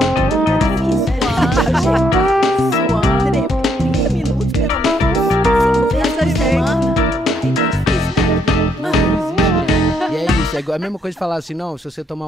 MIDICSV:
0, 0, Header, 1, 7, 480
1, 0, Start_track
1, 0, Tempo, 604839
1, 490, Time_signature, 4, 2, 24, 8
1, 8384, End_track
2, 0, Start_track
2, 0, Title_t, "Clean electric guitar"
2, 0, Program_c, 0, 27
2, 124, Note_on_c, 0, 75, 76
2, 129, Note_on_c, 0, 69, 77
2, 134, Note_on_c, 0, 67, 62
2, 261, Note_off_c, 0, 75, 0
2, 263, Note_off_c, 0, 69, 0
2, 266, Note_off_c, 0, 67, 0
2, 365, Note_on_c, 0, 75, 70
2, 371, Note_on_c, 0, 69, 64
2, 376, Note_on_c, 0, 67, 49
2, 471, Note_off_c, 0, 67, 0
2, 472, Note_off_c, 0, 75, 0
2, 475, Note_off_c, 0, 69, 0
2, 475, Note_on_c, 0, 64, 80
2, 480, Note_on_c, 0, 70, 74
2, 487, Note_on_c, 0, 74, 92
2, 625, Note_off_c, 0, 64, 0
2, 628, Note_off_c, 0, 70, 0
2, 631, Note_off_c, 0, 74, 0
2, 1680, Note_on_c, 0, 64, 90
2, 1683, Note_on_c, 0, 70, 99
2, 1691, Note_on_c, 0, 74, 106
2, 1828, Note_off_c, 0, 64, 0
2, 1830, Note_off_c, 0, 70, 0
2, 1834, Note_off_c, 0, 74, 0
2, 2159, Note_on_c, 0, 64, 80
2, 2165, Note_on_c, 0, 70, 80
2, 2165, Note_on_c, 0, 76, 90
2, 2308, Note_off_c, 0, 64, 0
2, 2311, Note_off_c, 0, 70, 0
2, 2311, Note_off_c, 0, 76, 0
2, 2400, Note_on_c, 0, 64, 71
2, 2406, Note_on_c, 0, 70, 75
2, 2409, Note_on_c, 0, 74, 91
2, 2549, Note_off_c, 0, 64, 0
2, 2552, Note_off_c, 0, 70, 0
2, 2553, Note_off_c, 0, 74, 0
2, 3726, Note_on_c, 0, 74, 89
2, 3730, Note_on_c, 0, 64, 68
2, 3730, Note_on_c, 0, 70, 82
2, 3863, Note_off_c, 0, 74, 0
2, 3865, Note_off_c, 0, 64, 0
2, 3865, Note_off_c, 0, 70, 0
2, 3968, Note_on_c, 0, 74, 83
2, 3970, Note_on_c, 0, 70, 80
2, 3979, Note_on_c, 0, 64, 72
2, 4104, Note_off_c, 0, 74, 0
2, 4105, Note_off_c, 0, 70, 0
2, 4110, Note_off_c, 0, 64, 0
2, 4207, Note_on_c, 0, 74, 65
2, 4214, Note_on_c, 0, 70, 60
2, 4218, Note_on_c, 0, 64, 50
2, 4307, Note_off_c, 0, 64, 0
2, 4312, Note_off_c, 0, 70, 0
2, 4313, Note_off_c, 0, 74, 0
2, 4316, Note_on_c, 0, 64, 81
2, 4322, Note_on_c, 0, 70, 79
2, 4326, Note_on_c, 0, 74, 89
2, 4467, Note_off_c, 0, 64, 0
2, 4469, Note_off_c, 0, 70, 0
2, 4472, Note_off_c, 0, 74, 0
2, 5530, Note_on_c, 0, 64, 83
2, 5535, Note_on_c, 0, 70, 85
2, 5539, Note_on_c, 0, 74, 102
2, 5673, Note_off_c, 0, 64, 0
2, 5675, Note_off_c, 0, 70, 0
2, 5677, Note_off_c, 0, 74, 0
2, 6002, Note_on_c, 0, 64, 79
2, 6006, Note_on_c, 0, 70, 83
2, 6014, Note_on_c, 0, 76, 81
2, 6148, Note_off_c, 0, 64, 0
2, 6150, Note_off_c, 0, 70, 0
2, 6154, Note_off_c, 0, 76, 0
2, 6240, Note_on_c, 0, 67, 97
2, 6246, Note_on_c, 0, 69, 112
2, 6251, Note_on_c, 0, 75, 100
2, 6409, Note_off_c, 0, 67, 0
2, 6412, Note_off_c, 0, 69, 0
2, 6416, Note_off_c, 0, 75, 0
2, 6487, Note_on_c, 0, 67, 110
2, 6492, Note_on_c, 0, 69, 102
2, 6496, Note_on_c, 0, 75, 103
2, 6653, Note_off_c, 0, 67, 0
2, 6656, Note_off_c, 0, 69, 0
2, 6658, Note_off_c, 0, 75, 0
2, 6729, Note_on_c, 0, 67, 104
2, 6735, Note_on_c, 0, 69, 97
2, 6735, Note_on_c, 0, 75, 104
2, 6894, Note_off_c, 0, 67, 0
2, 6897, Note_off_c, 0, 69, 0
2, 6898, Note_off_c, 0, 75, 0
2, 7091, Note_on_c, 0, 75, 117
2, 7096, Note_on_c, 0, 69, 113
2, 7101, Note_on_c, 0, 67, 103
2, 7253, Note_off_c, 0, 75, 0
2, 7256, Note_off_c, 0, 69, 0
2, 7259, Note_off_c, 0, 67, 0
2, 7446, Note_on_c, 0, 75, 101
2, 7453, Note_on_c, 0, 67, 98
2, 7453, Note_on_c, 0, 69, 108
2, 7612, Note_off_c, 0, 75, 0
2, 7616, Note_off_c, 0, 67, 0
2, 7616, Note_off_c, 0, 69, 0
2, 7687, Note_on_c, 0, 75, 114
2, 7696, Note_on_c, 0, 67, 103
2, 7696, Note_on_c, 0, 69, 110
2, 7852, Note_off_c, 0, 75, 0
2, 7857, Note_off_c, 0, 67, 0
2, 7857, Note_off_c, 0, 69, 0
2, 8166, Note_on_c, 0, 64, 83
2, 8172, Note_on_c, 0, 70, 88
2, 8173, Note_on_c, 0, 74, 89
2, 8329, Note_off_c, 0, 64, 0
2, 8332, Note_off_c, 0, 70, 0
2, 8332, Note_off_c, 0, 74, 0
2, 8384, End_track
3, 0, Start_track
3, 0, Title_t, "Trombone"
3, 0, Program_c, 1, 57
3, 0, Note_on_c, 1, 60, 104
3, 244, Note_on_c, 1, 63, 102
3, 256, Note_off_c, 1, 60, 0
3, 548, Note_off_c, 1, 63, 0
3, 553, Note_on_c, 1, 67, 72
3, 611, Note_on_c, 1, 64, 85
3, 622, Note_off_c, 1, 67, 0
3, 854, Note_off_c, 1, 64, 0
3, 1463, Note_on_c, 1, 64, 104
3, 1681, Note_off_c, 1, 64, 0
3, 1697, Note_on_c, 1, 67, 123
3, 2171, Note_on_c, 1, 64, 96
3, 2183, Note_off_c, 1, 67, 0
3, 2404, Note_on_c, 1, 67, 104
3, 2416, Note_off_c, 1, 64, 0
3, 2650, Note_on_c, 1, 64, 89
3, 2662, Note_off_c, 1, 67, 0
3, 2775, Note_off_c, 1, 64, 0
3, 2780, Note_on_c, 1, 60, 73
3, 3468, Note_off_c, 1, 60, 0
3, 3846, Note_on_c, 1, 64, 103
3, 3967, Note_off_c, 1, 64, 0
3, 3971, Note_on_c, 1, 64, 96
3, 4087, Note_on_c, 1, 67, 101
3, 4099, Note_off_c, 1, 64, 0
3, 4321, Note_off_c, 1, 67, 0
3, 4326, Note_on_c, 1, 70, 125
3, 4670, Note_off_c, 1, 70, 0
3, 4707, Note_on_c, 1, 63, 86
3, 5031, Note_off_c, 1, 63, 0
3, 5059, Note_on_c, 1, 64, 94
3, 6222, Note_off_c, 1, 64, 0
3, 6964, Note_on_c, 1, 63, 103
3, 7422, Note_on_c, 1, 67, 124
3, 7434, Note_off_c, 1, 63, 0
3, 7557, Note_on_c, 1, 65, 97
3, 7569, Note_off_c, 1, 67, 0
3, 7671, Note_on_c, 1, 63, 93
3, 7683, Note_off_c, 1, 65, 0
3, 8157, Note_off_c, 1, 63, 0
3, 8384, End_track
4, 0, Start_track
4, 0, Title_t, "Tonewheel organ"
4, 0, Program_c, 2, 16
4, 5, Note_on_c, 2, 57, 42
4, 8, Note_on_c, 2, 63, 45
4, 58, Note_off_c, 2, 57, 0
4, 59, Note_off_c, 2, 63, 0
4, 131, Note_on_c, 2, 53, 55
4, 228, Note_off_c, 2, 53, 0
4, 245, Note_on_c, 2, 55, 72
4, 247, Note_on_c, 2, 57, 66
4, 249, Note_on_c, 2, 63, 82
4, 354, Note_off_c, 2, 55, 0
4, 355, Note_off_c, 2, 57, 0
4, 356, Note_off_c, 2, 63, 0
4, 480, Note_on_c, 2, 48, 53
4, 591, Note_off_c, 2, 48, 0
4, 720, Note_on_c, 2, 58, 63
4, 727, Note_on_c, 2, 62, 86
4, 832, Note_off_c, 2, 58, 0
4, 835, Note_off_c, 2, 62, 0
4, 964, Note_on_c, 2, 58, 42
4, 966, Note_on_c, 2, 62, 43
4, 1018, Note_off_c, 2, 58, 0
4, 1019, Note_off_c, 2, 62, 0
4, 1087, Note_on_c, 2, 48, 56
4, 1187, Note_off_c, 2, 48, 0
4, 1200, Note_on_c, 2, 52, 81
4, 1200, Note_on_c, 2, 58, 70
4, 1201, Note_on_c, 2, 62, 86
4, 1312, Note_off_c, 2, 52, 0
4, 1312, Note_off_c, 2, 58, 0
4, 1313, Note_off_c, 2, 62, 0
4, 1441, Note_on_c, 2, 62, 45
4, 1442, Note_on_c, 2, 58, 41
4, 1497, Note_off_c, 2, 62, 0
4, 1498, Note_off_c, 2, 58, 0
4, 1568, Note_on_c, 2, 48, 61
4, 1668, Note_off_c, 2, 48, 0
4, 1681, Note_on_c, 2, 52, 79
4, 1683, Note_on_c, 2, 58, 68
4, 1685, Note_on_c, 2, 62, 86
4, 1793, Note_off_c, 2, 52, 0
4, 1794, Note_off_c, 2, 58, 0
4, 1795, Note_off_c, 2, 62, 0
4, 1924, Note_on_c, 2, 58, 37
4, 1924, Note_on_c, 2, 62, 44
4, 1979, Note_off_c, 2, 58, 0
4, 1979, Note_off_c, 2, 62, 0
4, 2053, Note_on_c, 2, 48, 57
4, 2150, Note_off_c, 2, 48, 0
4, 2165, Note_on_c, 2, 52, 79
4, 2167, Note_on_c, 2, 58, 68
4, 2171, Note_on_c, 2, 62, 83
4, 2275, Note_off_c, 2, 52, 0
4, 2276, Note_off_c, 2, 58, 0
4, 2278, Note_off_c, 2, 62, 0
4, 2410, Note_on_c, 2, 48, 62
4, 2517, Note_off_c, 2, 48, 0
4, 2639, Note_on_c, 2, 58, 72
4, 2643, Note_on_c, 2, 62, 71
4, 2752, Note_off_c, 2, 58, 0
4, 2754, Note_off_c, 2, 62, 0
4, 2883, Note_on_c, 2, 58, 45
4, 2884, Note_on_c, 2, 62, 45
4, 2938, Note_off_c, 2, 58, 0
4, 2939, Note_off_c, 2, 62, 0
4, 3014, Note_on_c, 2, 48, 60
4, 3111, Note_off_c, 2, 48, 0
4, 3125, Note_on_c, 2, 52, 80
4, 3126, Note_on_c, 2, 58, 72
4, 3129, Note_on_c, 2, 62, 92
4, 3235, Note_off_c, 2, 52, 0
4, 3236, Note_off_c, 2, 58, 0
4, 3237, Note_off_c, 2, 62, 0
4, 3367, Note_on_c, 2, 62, 44
4, 3369, Note_on_c, 2, 58, 40
4, 3420, Note_off_c, 2, 62, 0
4, 3421, Note_off_c, 2, 58, 0
4, 3494, Note_on_c, 2, 48, 61
4, 3591, Note_off_c, 2, 48, 0
4, 3603, Note_on_c, 2, 52, 75
4, 3607, Note_on_c, 2, 58, 72
4, 3609, Note_on_c, 2, 62, 83
4, 3714, Note_off_c, 2, 52, 0
4, 3716, Note_off_c, 2, 58, 0
4, 3717, Note_off_c, 2, 62, 0
4, 3853, Note_on_c, 2, 58, 45
4, 3853, Note_on_c, 2, 62, 47
4, 3903, Note_off_c, 2, 58, 0
4, 3903, Note_off_c, 2, 62, 0
4, 3979, Note_on_c, 2, 48, 58
4, 4073, Note_off_c, 2, 48, 0
4, 4087, Note_on_c, 2, 52, 78
4, 4088, Note_on_c, 2, 58, 71
4, 4092, Note_on_c, 2, 62, 90
4, 4196, Note_off_c, 2, 52, 0
4, 4196, Note_off_c, 2, 58, 0
4, 4198, Note_off_c, 2, 62, 0
4, 4329, Note_on_c, 2, 48, 60
4, 4437, Note_off_c, 2, 48, 0
4, 4567, Note_on_c, 2, 58, 75
4, 4572, Note_on_c, 2, 62, 80
4, 4676, Note_off_c, 2, 58, 0
4, 4678, Note_off_c, 2, 62, 0
4, 4806, Note_on_c, 2, 58, 44
4, 4807, Note_on_c, 2, 62, 42
4, 4859, Note_off_c, 2, 58, 0
4, 4860, Note_off_c, 2, 62, 0
4, 4938, Note_on_c, 2, 48, 63
4, 5033, Note_off_c, 2, 48, 0
4, 5041, Note_on_c, 2, 52, 80
4, 5041, Note_on_c, 2, 58, 75
4, 5045, Note_on_c, 2, 62, 81
4, 5152, Note_off_c, 2, 52, 0
4, 5153, Note_off_c, 2, 58, 0
4, 5154, Note_off_c, 2, 62, 0
4, 5286, Note_on_c, 2, 58, 43
4, 5288, Note_on_c, 2, 62, 47
4, 5339, Note_off_c, 2, 58, 0
4, 5340, Note_off_c, 2, 62, 0
4, 5411, Note_on_c, 2, 48, 65
4, 5509, Note_off_c, 2, 48, 0
4, 5524, Note_on_c, 2, 52, 80
4, 5526, Note_on_c, 2, 58, 71
4, 5529, Note_on_c, 2, 62, 88
4, 5634, Note_off_c, 2, 52, 0
4, 5635, Note_off_c, 2, 58, 0
4, 5636, Note_off_c, 2, 62, 0
4, 5767, Note_on_c, 2, 58, 45
4, 5769, Note_on_c, 2, 62, 50
4, 5819, Note_off_c, 2, 58, 0
4, 5820, Note_off_c, 2, 62, 0
4, 5897, Note_on_c, 2, 48, 57
4, 5992, Note_off_c, 2, 48, 0
4, 6008, Note_on_c, 2, 52, 74
4, 6010, Note_on_c, 2, 58, 66
4, 6012, Note_on_c, 2, 62, 87
4, 6115, Note_off_c, 2, 52, 0
4, 6116, Note_off_c, 2, 58, 0
4, 6117, Note_off_c, 2, 62, 0
4, 6482, Note_on_c, 2, 57, 108
4, 6487, Note_on_c, 2, 63, 111
4, 6650, Note_off_c, 2, 57, 0
4, 6653, Note_off_c, 2, 63, 0
4, 6726, Note_on_c, 2, 63, 105
4, 6730, Note_on_c, 2, 57, 103
4, 6892, Note_off_c, 2, 63, 0
4, 6894, Note_off_c, 2, 57, 0
4, 7093, Note_on_c, 2, 55, 98
4, 7095, Note_on_c, 2, 57, 101
4, 7095, Note_on_c, 2, 63, 105
4, 7254, Note_off_c, 2, 55, 0
4, 7255, Note_off_c, 2, 63, 0
4, 7256, Note_off_c, 2, 57, 0
4, 7447, Note_on_c, 2, 55, 116
4, 7449, Note_on_c, 2, 57, 113
4, 7452, Note_on_c, 2, 63, 101
4, 7612, Note_off_c, 2, 55, 0
4, 7614, Note_off_c, 2, 57, 0
4, 7615, Note_off_c, 2, 63, 0
4, 7687, Note_on_c, 2, 57, 101
4, 7689, Note_on_c, 2, 63, 109
4, 7852, Note_off_c, 2, 57, 0
4, 7853, Note_off_c, 2, 63, 0
4, 8169, Note_on_c, 2, 48, 65
4, 8274, Note_off_c, 2, 48, 0
4, 8384, End_track
5, 0, Start_track
5, 0, Title_t, "Fingered electric bass"
5, 0, Program_c, 3, 33
5, 7, Note_on_c, 3, 29, 87
5, 105, Note_off_c, 3, 29, 0
5, 132, Note_on_c, 3, 31, 78
5, 220, Note_off_c, 3, 31, 0
5, 373, Note_on_c, 3, 33, 91
5, 460, Note_off_c, 3, 33, 0
5, 483, Note_on_c, 3, 36, 115
5, 766, Note_off_c, 3, 36, 0
5, 1092, Note_on_c, 3, 40, 93
5, 1180, Note_off_c, 3, 40, 0
5, 1331, Note_on_c, 3, 40, 96
5, 1419, Note_off_c, 3, 40, 0
5, 1445, Note_on_c, 3, 36, 94
5, 1630, Note_off_c, 3, 36, 0
5, 2050, Note_on_c, 3, 48, 81
5, 2139, Note_off_c, 3, 48, 0
5, 2292, Note_on_c, 3, 34, 97
5, 2380, Note_off_c, 3, 34, 0
5, 2406, Note_on_c, 3, 36, 114
5, 2688, Note_off_c, 3, 36, 0
5, 3010, Note_on_c, 3, 40, 95
5, 3100, Note_off_c, 3, 40, 0
5, 3247, Note_on_c, 3, 36, 98
5, 3337, Note_off_c, 3, 36, 0
5, 3360, Note_on_c, 3, 36, 93
5, 3547, Note_off_c, 3, 36, 0
5, 3973, Note_on_c, 3, 36, 80
5, 4061, Note_off_c, 3, 36, 0
5, 4209, Note_on_c, 3, 34, 81
5, 4324, Note_off_c, 3, 34, 0
5, 4324, Note_on_c, 3, 36, 109
5, 4606, Note_off_c, 3, 36, 0
5, 4928, Note_on_c, 3, 40, 83
5, 5017, Note_off_c, 3, 40, 0
5, 5171, Note_on_c, 3, 40, 98
5, 5287, Note_off_c, 3, 40, 0
5, 5287, Note_on_c, 3, 36, 82
5, 5471, Note_off_c, 3, 36, 0
5, 5897, Note_on_c, 3, 48, 75
5, 5982, Note_off_c, 3, 48, 0
5, 6133, Note_on_c, 3, 31, 92
5, 6242, Note_off_c, 3, 31, 0
5, 6246, Note_on_c, 3, 29, 121
5, 6413, Note_off_c, 3, 29, 0
5, 6485, Note_on_c, 3, 29, 111
5, 6652, Note_off_c, 3, 29, 0
5, 6729, Note_on_c, 3, 29, 105
5, 6894, Note_off_c, 3, 29, 0
5, 7094, Note_on_c, 3, 29, 119
5, 7255, Note_off_c, 3, 29, 0
5, 7446, Note_on_c, 3, 29, 108
5, 7611, Note_off_c, 3, 29, 0
5, 7688, Note_on_c, 3, 29, 108
5, 7853, Note_off_c, 3, 29, 0
5, 8167, Note_on_c, 3, 36, 120
5, 8263, Note_off_c, 3, 36, 0
5, 8384, End_track
6, 0, Start_track
6, 0, Title_t, "Muted fingered electric bass strokes"
6, 3846, Note_on_c, 9, 29, 47
6, 3926, Note_off_c, 9, 29, 0
6, 8384, End_track
7, 0, Start_track
7, 0, Title_t, "Drums"
7, 8, Note_on_c, 9, 38, 105
7, 11, Note_on_c, 9, 42, 83
7, 87, Note_off_c, 9, 38, 0
7, 90, Note_off_c, 9, 42, 0
7, 133, Note_on_c, 9, 36, 96
7, 137, Note_on_c, 9, 42, 47
7, 212, Note_off_c, 9, 36, 0
7, 216, Note_off_c, 9, 42, 0
7, 244, Note_on_c, 9, 42, 84
7, 323, Note_off_c, 9, 42, 0
7, 372, Note_on_c, 9, 42, 60
7, 451, Note_off_c, 9, 42, 0
7, 483, Note_on_c, 9, 42, 100
7, 484, Note_on_c, 9, 36, 105
7, 563, Note_off_c, 9, 42, 0
7, 564, Note_off_c, 9, 36, 0
7, 613, Note_on_c, 9, 42, 54
7, 692, Note_off_c, 9, 42, 0
7, 728, Note_on_c, 9, 42, 75
7, 807, Note_off_c, 9, 42, 0
7, 847, Note_on_c, 9, 42, 51
7, 852, Note_on_c, 9, 36, 101
7, 926, Note_off_c, 9, 42, 0
7, 931, Note_off_c, 9, 36, 0
7, 964, Note_on_c, 9, 42, 104
7, 965, Note_on_c, 9, 38, 118
7, 1043, Note_off_c, 9, 42, 0
7, 1045, Note_off_c, 9, 38, 0
7, 1093, Note_on_c, 9, 42, 64
7, 1172, Note_off_c, 9, 42, 0
7, 1204, Note_on_c, 9, 36, 86
7, 1208, Note_on_c, 9, 46, 65
7, 1284, Note_off_c, 9, 36, 0
7, 1287, Note_off_c, 9, 46, 0
7, 1331, Note_on_c, 9, 42, 54
7, 1411, Note_off_c, 9, 42, 0
7, 1452, Note_on_c, 9, 42, 85
7, 1531, Note_off_c, 9, 42, 0
7, 1575, Note_on_c, 9, 42, 54
7, 1654, Note_off_c, 9, 42, 0
7, 1686, Note_on_c, 9, 36, 90
7, 1689, Note_on_c, 9, 42, 69
7, 1765, Note_off_c, 9, 36, 0
7, 1768, Note_off_c, 9, 42, 0
7, 1811, Note_on_c, 9, 42, 59
7, 1891, Note_off_c, 9, 42, 0
7, 1926, Note_on_c, 9, 38, 115
7, 1929, Note_on_c, 9, 42, 84
7, 2006, Note_off_c, 9, 38, 0
7, 2009, Note_off_c, 9, 42, 0
7, 2052, Note_on_c, 9, 42, 52
7, 2131, Note_off_c, 9, 42, 0
7, 2160, Note_on_c, 9, 42, 94
7, 2240, Note_off_c, 9, 42, 0
7, 2294, Note_on_c, 9, 42, 61
7, 2373, Note_off_c, 9, 42, 0
7, 2406, Note_on_c, 9, 36, 103
7, 2408, Note_on_c, 9, 42, 105
7, 2486, Note_off_c, 9, 36, 0
7, 2488, Note_off_c, 9, 42, 0
7, 2539, Note_on_c, 9, 42, 51
7, 2618, Note_off_c, 9, 42, 0
7, 2648, Note_on_c, 9, 42, 64
7, 2727, Note_off_c, 9, 42, 0
7, 2774, Note_on_c, 9, 42, 52
7, 2776, Note_on_c, 9, 36, 91
7, 2854, Note_off_c, 9, 42, 0
7, 2855, Note_off_c, 9, 36, 0
7, 2891, Note_on_c, 9, 42, 99
7, 2892, Note_on_c, 9, 38, 113
7, 2970, Note_off_c, 9, 42, 0
7, 2972, Note_off_c, 9, 38, 0
7, 3018, Note_on_c, 9, 42, 63
7, 3097, Note_off_c, 9, 42, 0
7, 3127, Note_on_c, 9, 36, 81
7, 3131, Note_on_c, 9, 46, 69
7, 3206, Note_off_c, 9, 36, 0
7, 3211, Note_off_c, 9, 46, 0
7, 3256, Note_on_c, 9, 42, 56
7, 3335, Note_off_c, 9, 42, 0
7, 3376, Note_on_c, 9, 42, 81
7, 3456, Note_off_c, 9, 42, 0
7, 3499, Note_on_c, 9, 42, 54
7, 3578, Note_off_c, 9, 42, 0
7, 3607, Note_on_c, 9, 36, 96
7, 3611, Note_on_c, 9, 42, 67
7, 3686, Note_off_c, 9, 36, 0
7, 3690, Note_off_c, 9, 42, 0
7, 3732, Note_on_c, 9, 42, 57
7, 3811, Note_off_c, 9, 42, 0
7, 3844, Note_on_c, 9, 38, 104
7, 3847, Note_on_c, 9, 42, 84
7, 3923, Note_off_c, 9, 38, 0
7, 3926, Note_off_c, 9, 42, 0
7, 3973, Note_on_c, 9, 36, 95
7, 3975, Note_on_c, 9, 42, 50
7, 4053, Note_off_c, 9, 36, 0
7, 4055, Note_off_c, 9, 42, 0
7, 4085, Note_on_c, 9, 42, 91
7, 4165, Note_off_c, 9, 42, 0
7, 4215, Note_on_c, 9, 42, 60
7, 4294, Note_off_c, 9, 42, 0
7, 4321, Note_on_c, 9, 42, 91
7, 4324, Note_on_c, 9, 36, 102
7, 4400, Note_off_c, 9, 42, 0
7, 4403, Note_off_c, 9, 36, 0
7, 4446, Note_on_c, 9, 42, 57
7, 4526, Note_off_c, 9, 42, 0
7, 4556, Note_on_c, 9, 42, 74
7, 4636, Note_off_c, 9, 42, 0
7, 4681, Note_on_c, 9, 42, 51
7, 4690, Note_on_c, 9, 36, 92
7, 4761, Note_off_c, 9, 42, 0
7, 4769, Note_off_c, 9, 36, 0
7, 4795, Note_on_c, 9, 42, 104
7, 4796, Note_on_c, 9, 38, 108
7, 4874, Note_off_c, 9, 42, 0
7, 4875, Note_off_c, 9, 38, 0
7, 4931, Note_on_c, 9, 42, 61
7, 5010, Note_off_c, 9, 42, 0
7, 5042, Note_on_c, 9, 46, 71
7, 5044, Note_on_c, 9, 36, 91
7, 5121, Note_off_c, 9, 46, 0
7, 5123, Note_off_c, 9, 36, 0
7, 5174, Note_on_c, 9, 42, 53
7, 5253, Note_off_c, 9, 42, 0
7, 5291, Note_on_c, 9, 42, 102
7, 5370, Note_off_c, 9, 42, 0
7, 5414, Note_on_c, 9, 42, 60
7, 5493, Note_off_c, 9, 42, 0
7, 5526, Note_on_c, 9, 36, 93
7, 5528, Note_on_c, 9, 42, 71
7, 5605, Note_off_c, 9, 36, 0
7, 5608, Note_off_c, 9, 42, 0
7, 5651, Note_on_c, 9, 42, 60
7, 5730, Note_off_c, 9, 42, 0
7, 5765, Note_on_c, 9, 38, 117
7, 5768, Note_on_c, 9, 42, 85
7, 5844, Note_off_c, 9, 38, 0
7, 5847, Note_off_c, 9, 42, 0
7, 5890, Note_on_c, 9, 42, 54
7, 5969, Note_off_c, 9, 42, 0
7, 5999, Note_on_c, 9, 42, 95
7, 6078, Note_off_c, 9, 42, 0
7, 6133, Note_on_c, 9, 42, 63
7, 6212, Note_off_c, 9, 42, 0
7, 6246, Note_on_c, 9, 49, 86
7, 6247, Note_on_c, 9, 36, 113
7, 6248, Note_on_c, 9, 38, 97
7, 6325, Note_off_c, 9, 49, 0
7, 6326, Note_off_c, 9, 36, 0
7, 6327, Note_off_c, 9, 38, 0
7, 6486, Note_on_c, 9, 38, 116
7, 6487, Note_on_c, 9, 36, 111
7, 6565, Note_off_c, 9, 38, 0
7, 6566, Note_off_c, 9, 36, 0
7, 6727, Note_on_c, 9, 36, 118
7, 6727, Note_on_c, 9, 38, 126
7, 6806, Note_off_c, 9, 38, 0
7, 6807, Note_off_c, 9, 36, 0
7, 7091, Note_on_c, 9, 38, 120
7, 7094, Note_on_c, 9, 36, 126
7, 7170, Note_off_c, 9, 38, 0
7, 7173, Note_off_c, 9, 36, 0
7, 7445, Note_on_c, 9, 38, 111
7, 7446, Note_on_c, 9, 36, 100
7, 7525, Note_off_c, 9, 38, 0
7, 7526, Note_off_c, 9, 36, 0
7, 7685, Note_on_c, 9, 49, 83
7, 7686, Note_on_c, 9, 38, 106
7, 7687, Note_on_c, 9, 36, 110
7, 7764, Note_off_c, 9, 49, 0
7, 7766, Note_off_c, 9, 38, 0
7, 7767, Note_off_c, 9, 36, 0
7, 8166, Note_on_c, 9, 42, 107
7, 8166, Note_on_c, 9, 49, 103
7, 8167, Note_on_c, 9, 36, 122
7, 8245, Note_off_c, 9, 42, 0
7, 8245, Note_off_c, 9, 49, 0
7, 8246, Note_off_c, 9, 36, 0
7, 8292, Note_on_c, 9, 42, 57
7, 8371, Note_off_c, 9, 42, 0
7, 8384, End_track
0, 0, End_of_file